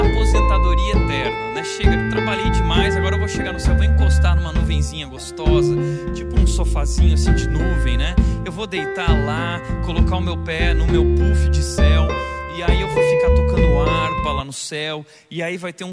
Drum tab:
BD |o--o--o--o--|o--o--o--o--|o--o--o--o--|o--o--o--o--|